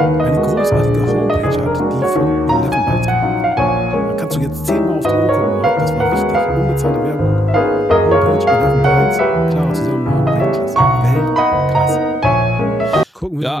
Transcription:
0.00 0.32 D#2 medium
0.00 0.32 D#3 medium
0.00 0.69 B4 medium
0.20 0.59 D#5 medium
0.37 0.61 G#3 soft
0.37 0.61 A#3 soft
0.37 0.61 B3 soft
0.37 0.61 F#4 medium
0.57 1.28 G#4 medium
0.57 1.33 D5 medium
0.72 1.03 A#1 medium
0.72 1.03 D3 medium
1.07 1.32 G#3 soft
1.07 1.32 A#3 soft
1.07 1.33 D4 soft
1.07 1.33 F#4 medium
1.30 1.35 D#5 medium
1.43 1.75 F1 medium
1.43 1.78 D4 medium
1.43 1.49 G#4 medium
1.66 2.00 A#4 medium
1.79 2.04 G#3 soft
1.79 2.04 A#3 soft
1.79 2.04 D4 soft
1.79 2.02 F#4 medium
2.02 2.70 F#4 medium
2.02 2.36 C#5 medium
2.16 2.47 D#2 medium
2.16 2.47 D#3 medium
2.49 2.75 F#3 soft
2.49 2.75 C#4 soft
2.49 2.76 D#4 soft
2.49 2.76 F4 medium
2.49 2.55 A#5 medium
2.72 3.10 G#5 medium
2.87 3.18 A#1 medium
3.08 3.46 F#5 medium
3.22 3.46 F#3 soft
3.22 3.46 C#4 soft
3.22 3.47 D#4 soft
3.22 3.47 F4 medium
3.44 3.52 F5 medium
3.51 3.57 F#5 medium
3.57 3.89 A#1 medium
3.57 3.89 A#2 medium
3.57 3.91 C#5 medium
3.57 3.91 G#5 medium
3.93 4.18 G#3 soft
3.93 4.19 A#3 soft
3.93 4.19 C#4 soft
3.93 4.27 C#5 medium
4.31 4.63 D#2 medium
4.67 4.93 E3 soft
4.67 4.93 G3 soft
4.67 4.93 C#4 soft
4.67 4.93 D#4 medium
4.67 5.03 G4 soft
4.67 5.03 C#5 soft
4.67 5.06 E5 medium
5.04 5.36 G#2 medium
5.04 5.28 F#4 medium
5.04 5.63 B4 medium
5.04 5.27 D#5 medium
5.29 5.40 F#4 medium
5.29 5.63 A#4 medium
5.29 5.66 C#5 medium
5.41 5.66 G#3 soft
5.41 5.66 A#3 soft
5.41 5.66 B3 soft
5.41 5.66 C#4 soft
5.41 5.66 F#4 soft
5.64 5.99 A#4 medium
5.64 5.99 B4 medium
5.64 6.01 F5 medium
5.77 6.08 D#2 medium
6.00 6.46 A#4 medium
6.00 6.34 B4 medium
6.00 6.33 F#5 medium
6.12 6.37 G#3 medium
6.12 6.37 A#3 soft
6.12 6.37 B3 soft
6.12 6.37 C#4 soft
6.12 6.37 F#4 medium
6.35 7.38 G#4 medium
6.35 7.38 B4 medium
6.35 7.37 F5 medium
6.48 6.79 C#2 medium
6.84 7.08 A#3 medium
6.84 7.08 B3 soft
6.84 7.08 C#4 soft
6.84 7.08 D#4 soft
6.84 7.08 F4 medium
7.19 7.50 G#1 medium
7.48 7.54 E5 medium
7.54 7.78 A#3 medium
7.54 7.78 B3 soft
7.54 7.78 C#4 soft
7.54 7.79 D#4 medium
7.54 7.79 F4 medium
7.54 7.88 G#4 medium
7.54 7.88 B4 medium
7.54 7.87 F5 medium
7.89 8.21 F#2 medium
7.89 8.21 A#3 medium
7.89 8.48 G#4 medium
7.89 8.12 A#4 medium
7.89 7.96 D#5 medium
8.11 8.24 F4 medium
8.11 8.46 A#4 medium
8.11 8.49 C#5 medium
8.25 8.49 F#3 medium
8.25 8.50 G#3 soft
8.25 8.50 A#3 soft
8.25 8.50 F4 medium
8.47 9.17 G#4 medium
8.47 8.84 A#4 medium
8.47 8.81 F5 loud
8.61 8.92 C#2 medium
8.84 9.30 A#4 medium
8.84 9.30 C#5 medium
8.84 9.21 F#5 loud
8.97 9.21 F#3 soft
8.97 9.22 G#3 soft
8.97 9.22 A#3 soft
8.97 9.22 F4 medium
9.19 10.25 G4 medium
9.19 10.25 B4 medium
9.19 10.32 E5 medium
9.33 9.64 E2 medium
9.69 9.94 G3 medium
9.69 9.94 D4 soft
9.69 9.94 E4 medium
10.06 10.38 A1 medium
10.06 10.38 C#3 medium
10.27 10.32 D#5 medium
10.40 10.67 G3 soft
10.40 10.68 A3 soft
10.40 10.68 B3 soft
10.40 10.68 C#4 medium
10.40 10.76 G4 medium
10.40 10.76 C#5 medium
10.40 10.79 E5 medium
10.76 11.11 B1 medium
10.76 11.37 F#5 medium
10.76 11.48 A#5 medium
10.76 11.40 C#6 loud
11.15 11.40 A#3 medium
11.15 11.41 B3 soft
11.15 11.41 D#4 medium
11.36 11.75 D#5 medium
11.36 11.75 F#5 medium
11.36 11.72 B5 medium
11.51 11.83 F#1 medium
11.75 12.21 D#5 medium
11.75 12.21 F#5 medium
11.75 12.08 A#5 medium
11.88 12.13 A#3 soft
11.88 12.13 B3 soft
11.88 12.13 D#4 medium
12.22 12.54 A#1 medium
12.22 12.91 C#5 medium
12.22 12.78 E5 medium
12.22 12.56 G#5 medium
12.58 12.83 G#3 soft
12.58 12.83 A#3 soft
12.58 12.83 C#4 medium
12.80 12.93 E5 medium
12.93 13.03 D#2 medium
12.93 13.03 F#4 medium
12.93 13.03 G4 medium
12.93 13.03 D#5 medium

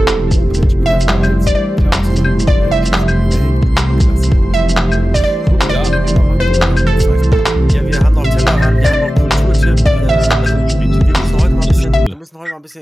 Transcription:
0.00 0.61 E1 loud
0.00 0.59 C3 medium
0.00 0.58 A3 medium
0.00 0.64 C4 medium
0.00 0.64 E4 medium
0.00 7.97 E4 medium
0.00 0.64 G4 medium
0.00 7.97 G4 medium
0.00 0.31 A4 medium
0.00 8.02 C5 medium
0.08 clap loud
0.08 shaker medium
0.31 kick loud
0.31 shaker soft
0.54 shaker medium
0.63 1.54 F1 medium
0.63 7.98 E3 medium
0.63 7.97 A3 medium
0.63 kick loud
0.86 1.10 E5 medium
1.00 shaker medium
1.09 1.69 G3 medium
1.09 clap medium
1.23 claves medium
1.23 shaker soft
1.46 1.52 D5 medium
1.46 kick medium
1.46 shaker soft
1.55 1.64 D5 medium
1.78 2.46 F1 medium
1.78 kick medium
1.93 clap loud
1.93 shaker medium
2.16 shaker soft
2.24 claves medium
2.39 shaker soft
2.47 3.38 F1 medium
2.47 2.69 D5 medium
2.47 kick loud
2.71 3.17 E5 medium
2.85 shaker medium
2.93 clap loud
3.08 claves medium
3.08 shaker soft
3.31 shaker medium
3.39 3.61 C2 medium
3.63 4.31 C2 loud
3.63 kick medium
3.77 clap loud
3.77 shaker medium
4.00 kick medium
4.00 shaker soft
4.23 shaker soft
4.32 5.23 F1 loud
4.32 kick loud
4.54 4.79 E5 medium
4.69 shaker medium
4.77 clap medium
4.92 claves medium
4.92 shaker soft
5.14 5.20 D5 medium
5.14 kick medium
5.14 shaker medium
5.24 5.33 D5 medium
5.47 6.15 F1 medium
5.47 kick medium
5.61 clap loud
5.61 shaker medium
5.69 6.36 D5 medium
5.84 shaker soft
5.93 claves medium
6.07 shaker medium
6.16 7.08 F1 medium
6.16 kick loud
6.40 6.64 C5 medium
6.54 shaker medium
6.62 7.23 E3 soft
6.62 clap medium
6.77 claves medium
6.77 shaker soft
6.87 7.11 A4 medium
7.00 kick medium
7.00 shaker medium
7.09 7.33 C2 medium
7.23 shaker soft
7.32 7.45 A1 medium
7.32 7.70 A4 medium
7.32 kick medium
7.46 clap loud
7.46 shaker medium
7.55 7.80 C2 loud
7.69 kick medium
7.69 shaker soft
7.78 8.00 F1 medium
7.93 claves medium
7.93 shaker medium
8.01 8.92 A1 medium
8.01 12.06 E3 medium
8.01 12.06 A3 medium
8.01 12.06 C4 medium
8.01 12.06 G4 medium
8.01 12.06 E5 medium
8.01 kick loud
8.24 8.84 C3 medium
8.24 8.49 E5 medium
8.39 shaker medium
8.47 clap loud
8.62 claves medium
8.62 shaker soft
8.84 8.90 D5 medium
8.84 kick medium
8.84 shaker medium
8.93 9.03 D5 medium
9.16 9.85 A1 medium
9.16 9.77 D3 medium
9.16 kick medium
9.31 clap loud
9.31 shaker medium
9.54 shaker soft
9.63 claves medium
9.77 shaker medium
9.85 10.77 A1 loud
9.85 10.07 D5 medium
9.85 kick loud
10.09 10.55 E5 medium
10.23 shaker medium
10.31 clap loud
10.46 claves medium
10.46 shaker soft
10.69 shaker medium
10.78 11.02 G1 medium
11.01 11.69 E1 loud
11.01 kick loud
11.15 clap loud
11.15 shaker medium
11.39 kick loud
11.39 shaker soft
11.47 12.06 C3 medium
11.62 shaker medium
11.70 12.06 A1 medium
11.70 kick loud
11.93 12.06 E5 medium

